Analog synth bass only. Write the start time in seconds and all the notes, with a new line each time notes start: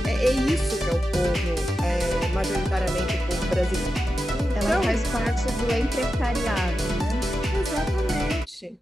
0.26 G1
0.37 G1
0.59 G1
0.81 G1
1.13 G1
1.24 G1
1.57 G1
1.68 G2
2.00 E1
2.11 E1
2.33 E1
2.55 E1
2.87 D1
2.98 B1
3.31 E1
3.42 E1
3.74 E1
3.85 E1
4.07 E1
4.29 E1
4.61 D1
4.72 B1
5.05 E1
5.16 E1
5.48 E1
5.59 E1
5.81 E1
6.03 E1
6.35 D1
6.46 B1
6.79 E1
6.89 E1
7.22 E1
7.33 E1
7.55 E1
7.76 E1
8.09 E1
8.20 E1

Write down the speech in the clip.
É, é isso que é o povo, é, majoritariamente o povo brasileiro. Né? Então, Ela faz parte do emprecariado, né? Exatamente.